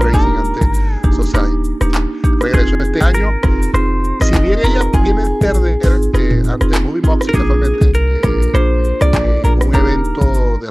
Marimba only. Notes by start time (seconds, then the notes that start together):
0.14 A#3 D4 D#4 G4
1.04 A#3 D4 D#4 G4
1.34 A#3 D4 D#4 G4
1.81 A#3 D4 D#4 G4
2.24 A#3 D4 D#4 G4
2.53 C4 D#4 F4 G#4
3.44 C4 D#4 F4 G#4
3.74 C4 D#4 F4 G#4
4.21 C4 D#4 F4 G#4
4.64 C4 D#4 F4 G#4
4.94 C4 D#4 F4 G#4
5.84 C4 D#4 F4 G#4
6.14 C4 D#4 F4 G#4
6.61 C4 D#4 F4 G#4
7.04 C4 D#4 F4 G#4
7.34 A#3 D4 F4 G#4
8.24 A#3 D4 F4 G#4
8.54 A#3 D4 F4 G#4
9.01 A#3 D4 F4 G#4
9.44 A#3 D4 F4 G#4
9.73 A#3 D4 D#4 G4